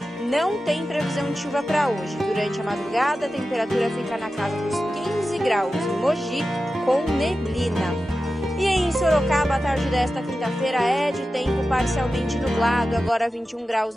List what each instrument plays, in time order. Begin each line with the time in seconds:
Already playing: clean electric guitar F3 F4, nylon-string guitar A#4
0.00 steel-string acoustic guitar F3 A#3 D4 A#4
0.17 steel-string acoustic guitar A#3 D4 A#4
0.33 clean electric guitar F4
0.50 steel-string acoustic guitar A#3 D4 A#4
0.67 steel-string acoustic guitar F3 A#3 D4 A#4
1.00 steel-string acoustic guitar D3 F3 A#3 D4 A#4
1.33 steel-string acoustic guitar F3 A#3 D4 A#4
1.51 steel-string acoustic guitar A#3 D4 A#4
1.68 steel-string acoustic guitar D#3 G3 A#3 D#4 G4, nylon-string guitar D#4
2.02 clean electric guitar A#3
2.18 steel-string acoustic guitar A#3 D#4 G4, nylon-string guitar G4
2.35 steel-string acoustic guitar D#3 G3 A#3 D#4 G4
2.69 steel-string acoustic guitar G3 A#3 D#4 G4, nylon-string guitar F4
2.86 steel-string acoustic guitar A#3 D#4 G4
3.03 clean electric guitar G4
3.19 steel-string acoustic guitar A#3 D#4 G4
3.36 steel-string acoustic guitar G3 A#3 D#4 G4, nylon-string guitar D#4
3.70 steel-string acoustic guitar D#3 G3 A#3 D#4 G4, nylon-string guitar G4
3.88 nylon-string guitar F4
4.03 steel-string acoustic guitar G3 A#3 D#4 G4, nylon-string guitar D#4
4.20 steel-string acoustic guitar A#3 D#4 G4
4.37 steel-string acoustic guitar G#2 D#3 G#3 C4 D#4 G#4
4.71 clean electric guitar G#3, nylon-string guitar F4
4.88 steel-string acoustic guitar G#3 C4 D#4 G#4
5.04 steel-string acoustic guitar G#2 D#3 G#3 C4 D#4 G#4
5.37 steel-string acoustic guitar G#3 C4 D#4 G#4, nylon-string guitar G4
5.55 steel-string acoustic guitar G#3 C4 D#4 G#4
5.72 steel-string acoustic guitar A#2 D3 F3 A#3 D4 A#4, nylon-string guitar F4
5.89 steel-string acoustic guitar F3 A#3 D4 A#4
6.06 steel-string acoustic guitar F3 A#3 D4 A#4
6.39 steel-string acoustic guitar A#2 D3 F3 A#3 D4 A#4
6.73 steel-string acoustic guitar F3 A#3 D4 A#4, nylon-string guitar F4
6.90 steel-string acoustic guitar F3 A#3 D4 A#4
7.07 fretless electric bass D#2, steel-string acoustic guitar D#3 G3 A#3 D#4 A#4, nylon-string guitar G4
7.24 steel-string acoustic guitar A#3 D#4 A#4
7.41 clean electric guitar A#3
7.58 fretless electric bass F2, steel-string acoustic guitar A#3 D#4 A#4
7.75 steel-string acoustic guitar D#3 G3 A#3 D#4 A#4, nylon-string guitar A#4
7.91 steel-string acoustic guitar A#3 D#4 A#4
8.09 fretless electric bass D#2, steel-string acoustic guitar G3 A#3 D#4 A#4
8.25 steel-string acoustic guitar A#3 D#4 A#4
8.42 clean electric guitar G4, nylon-string guitar A#4
8.76 fretless electric bass C2, steel-string acoustic guitar G3 A#3 D#4 A#4
8.95 nylon-string guitar C5
9.10 steel-string acoustic guitar D#3 G3 A#3 D#4 A#4
9.43 fretless electric bass D2, steel-string acoustic guitar F3 A#3 D4 A#4, nylon-string guitar D5
9.60 steel-string acoustic guitar A#3 D4 A#4
9.76 steel-string acoustic guitar D3 F3 A#3 D4 A#4
10.11 clean electric guitar A#3
10.27 steel-string acoustic guitar A#3 D4 A#4, nylon-string guitar A#4
10.44 steel-string acoustic guitar D3 F3 A#3 D4 A#4
10.61 steel-string acoustic guitar A#3 D4 A#4
10.78 steel-string acoustic guitar F3 A#3 D4 A#4, nylon-string guitar G4
11.12 clean electric guitar F4, nylon-string guitar G#4
11.46 fretless electric bass D2, steel-string acoustic guitar F3 A#3 D4 A#4, nylon-string guitar G4
11.79 fretless electric bass A#1, steel-string acoustic guitar D3 F3 A#3 D4 A#4, nylon-string guitar F4
12.11 fretless electric bass D2, steel-string acoustic guitar F3 A#3 D4 A#4, nylon-string guitar F4
12.29 steel-string acoustic guitar A#3 D4 A#4
12.46 fretless electric bass D#2, steel-string acoustic guitar D#3 G3 A#3 D#4 G4, felt piano G3 D#4 A#4
12.80 clean electric guitar A#3
12.97 fretless electric bass F2, steel-string acoustic guitar A#3 D#4 G4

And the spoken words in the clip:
Não tem previsão de chuva para hoje. Durante a madrugada, a temperatura fica na casa dos 15 graus em Mogi, com neblina. E em Sorocaba, a tarde desta quinta-feira é de tempo parcialmente nublado, agora 21 graus